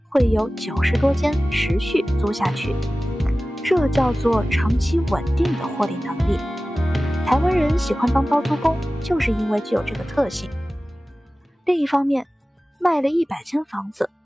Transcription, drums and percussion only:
0.20 kick loud
0.20 closed hi-hat medium
0.39 closed hi-hat soft
0.57 closed hi-hat medium
0.77 closed hi-hat soft
0.95 snare loud
0.95 closed hi-hat medium
1.14 closed hi-hat soft
1.33 closed hi-hat medium
1.52 closed hi-hat soft
1.70 kick loud
1.70 closed hi-hat medium
1.89 closed hi-hat soft
2.08 closed hi-hat loud
2.27 closed hi-hat soft
2.45 snare loud
2.45 closed hi-hat medium
2.64 closed hi-hat soft
2.82 closed hi-hat medium
3.02 closed hi-hat soft
3.20 kick loud
3.20 closed hi-hat medium
3.39 closed hi-hat soft
3.58 closed hi-hat medium
3.77 closed hi-hat soft
3.95 snare loud
3.95 closed hi-hat medium
4.14 closed hi-hat soft
4.33 closed hi-hat medium
4.52 closed hi-hat soft
4.70 kick loud
4.70 closed hi-hat medium
4.89 closed hi-hat soft
5.07 kick medium
5.07 closed hi-hat loud
5.27 closed hi-hat soft
5.45 snare loud
5.45 closed hi-hat medium
5.64 closed hi-hat soft
5.83 closed hi-hat medium
6.02 closed hi-hat soft
6.20 kick loud
6.20 closed hi-hat medium
6.39 closed hi-hat soft
6.58 closed hi-hat medium
6.77 closed hi-hat soft
6.95 snare loud
6.95 closed hi-hat medium
7.14 closed hi-hat soft
7.32 closed hi-hat loud
7.51 closed hi-hat soft
7.70 kick loud
7.70 closed hi-hat medium
7.89 closed hi-hat soft
8.07 closed hi-hat medium
8.27 closed hi-hat soft
8.45 snare loud
8.45 closed hi-hat medium
8.64 closed hi-hat soft
8.82 closed hi-hat medium
9.01 closed hi-hat soft
9.20 kick loud
9.20 closed hi-hat medium
9.39 closed hi-hat soft
9.57 closed hi-hat medium
9.77 closed hi-hat soft
9.95 snare loud
9.95 closed hi-hat medium
10.14 closed hi-hat soft
10.32 closed hi-hat medium
10.52 closed hi-hat soft
10.70 kick loud
10.70 closed hi-hat medium
10.89 closed hi-hat soft
11.07 kick medium
11.07 closed hi-hat medium
11.26 closed hi-hat soft
11.45 snare loud
11.45 closed hi-hat medium
11.64 closed hi-hat soft
11.82 closed hi-hat medium
12.02 closed hi-hat soft

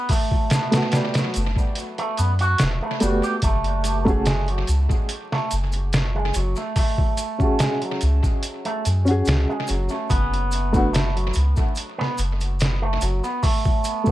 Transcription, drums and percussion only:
0.09 kick loud
0.09 open hi-hat medium
0.09 maracas soft
0.31 kick medium
0.50 snare loud
0.50 closed hi-hat medium
0.50 maracas medium
0.72 snare loud
0.72 closed hi-hat medium
0.72 maracas soft
0.92 snare medium
0.92 closed hi-hat medium
0.92 maracas medium
1.14 snare medium
1.14 closed hi-hat medium
1.14 maracas soft
1.34 closed hi-hat medium
1.34 maracas medium
1.56 kick medium
1.56 maracas soft
1.75 closed hi-hat medium
1.75 maracas medium
1.98 closed hi-hat soft
2.17 closed hi-hat medium
2.17 maracas medium
2.39 closed hi-hat soft
2.39 maracas soft
2.58 snare loud
2.58 closed hi-hat medium
2.58 maracas soft
3.00 closed hi-hat medium
3.00 maracas medium
3.23 maracas soft
3.42 kick loud
3.42 closed hi-hat medium
3.42 maracas soft
3.64 closed hi-hat soft
3.84 closed hi-hat medium
3.84 maracas medium
4.07 kick medium
4.07 maracas soft
4.26 snare loud
4.26 closed hi-hat medium
4.26 maracas soft
4.48 closed hi-hat soft
4.67 closed hi-hat medium
4.67 maracas medium
4.90 kick medium
4.90 maracas soft
5.09 closed hi-hat medium
5.09 maracas soft
5.32 snare soft
5.51 closed hi-hat medium
5.51 maracas medium
5.72 closed hi-hat soft
5.72 maracas soft
5.93 snare loud
5.93 closed hi-hat medium
5.93 maracas soft
6.34 closed hi-hat medium
6.34 maracas medium
6.56 maracas soft
6.76 kick loud
6.76 open hi-hat medium
6.76 maracas soft
6.98 kick medium
7.17 closed hi-hat medium
7.17 maracas medium
7.40 kick medium
7.40 maracas soft
7.59 snare loud
7.59 closed hi-hat medium
7.59 maracas soft
7.82 closed hi-hat soft
8.01 closed hi-hat medium
8.01 maracas medium
8.23 kick medium
8.23 maracas soft
8.43 closed hi-hat medium
8.43 maracas soft
8.65 closed hi-hat soft
8.85 closed hi-hat medium
8.85 maracas medium
9.06 closed hi-hat soft
9.06 maracas soft
9.25 snare loud
9.25 closed hi-hat medium
9.25 maracas soft
9.67 closed hi-hat medium
9.67 maracas medium
9.89 maracas soft
10.10 kick loud
10.10 closed hi-hat medium
10.10 maracas soft
10.34 closed hi-hat soft
10.52 closed hi-hat medium
10.52 maracas medium
10.74 kick medium
10.74 maracas soft
10.94 snare loud
10.94 closed hi-hat medium
10.94 maracas soft
11.17 closed hi-hat soft
11.34 closed hi-hat medium
11.34 maracas medium
11.57 kick medium
11.57 maracas soft
11.76 closed hi-hat medium
11.76 maracas soft
12.01 snare soft
12.18 closed hi-hat medium
12.18 maracas medium
12.41 closed hi-hat soft
12.41 maracas soft
12.59 snare loud
12.59 closed hi-hat medium
12.59 maracas soft
13.01 closed hi-hat medium
13.01 maracas medium
13.24 maracas soft
13.43 kick loud
13.43 open hi-hat medium
13.43 maracas soft
13.65 kick medium
13.65 maracas soft
13.84 closed hi-hat medium
13.84 maracas medium
14.06 kick medium
14.06 maracas soft

